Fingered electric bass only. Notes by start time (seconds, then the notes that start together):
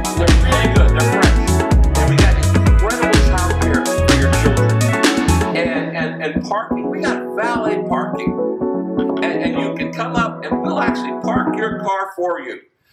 0.17 E1
0.28 B1
0.41 E2
0.52 A1
0.76 A2
1.47 E2
1.71 C#2
2.07 C#3
2.19 G#2
2.31 C#2
2.43 F#2
3.03 muted fingered electric bass stroke
3.14 C#2
3.38 E1
3.98 E1
4.09 B1
4.22 E2
4.33 A1
4.57 A2
5.28 E2